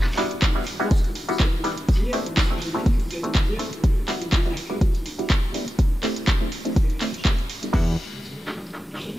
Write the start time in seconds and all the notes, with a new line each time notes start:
Already playing: G3 B3 D4 E4 A4
0.17 G3 B3 D4 E4 F#4, clap, open hi-hat
0.31 closed hi-hat
0.42 kick, clap, closed hi-hat
0.55 G3 B3 D4 E4 F#4
0.67 open hi-hat
0.80 G3 B3 D4 E4 F#4
0.91 kick, closed hi-hat
1.04 closed hi-hat
1.15 open hi-hat
1.29 G3 B3 D4 E4 F#4, closed hi-hat
1.40 kick, clap, closed hi-hat
1.64 G3 B3 D4 E4 G4, open hi-hat
1.78 closed hi-hat
1.89 kick, closed hi-hat
2.13 A3 C4 D4 E4 G4, open hi-hat
2.26 closed hi-hat
2.37 kick, clap, closed hi-hat
2.50 A3 C4 D4 E4 G4
2.62 open hi-hat
2.74 A3 C4 D4 E4 G4
2.86 kick, closed hi-hat
3.00 closed hi-hat
3.11 open hi-hat
3.23 A3 C4 D4 E4 G4, closed hi-hat
3.35 kick, clap, closed hi-hat
3.59 A3 C4 D4 E4 A4, open hi-hat
3.73 closed hi-hat
3.84 kick, closed hi-hat
4.08 G3 B3 D4 E4 F#4, clap, open hi-hat
4.22 closed hi-hat
4.33 kick, clap, closed hi-hat
4.45 G3 B3 D4 E4 F#4
4.57 open hi-hat
4.70 G3 B3 D4 E4 F#4
4.81 kick, closed hi-hat
4.95 closed hi-hat
5.06 open hi-hat
5.19 G3 B3 D4 E4 F#4, closed hi-hat
5.30 kick, clap, closed hi-hat
5.54 G3 B3 D4 E4 G4, open hi-hat
5.68 closed hi-hat
5.79 kick, closed hi-hat
6.03 A3 C4 D4 E4 G4, clap, open hi-hat
6.16 closed hi-hat
6.28 kick, clap, closed hi-hat
6.40 A3 C4 D4 E4 G4
6.52 open hi-hat
6.65 A3 C4 D4 E4 G4, closed hi-hat
6.76 kick, closed hi-hat
6.90 closed hi-hat
7.00 A3 C4 D4 E4 A4, clap, open hi-hat
7.14 closed hi-hat
7.25 A3 C4 D4 E4 G4, kick, clap, closed hi-hat
7.38 closed hi-hat
7.50 open hi-hat
7.62 G3 B3 D4 E4 A4, closed hi-hat
7.73 E2 G3 B3 D4 E4 F#4, kick, crash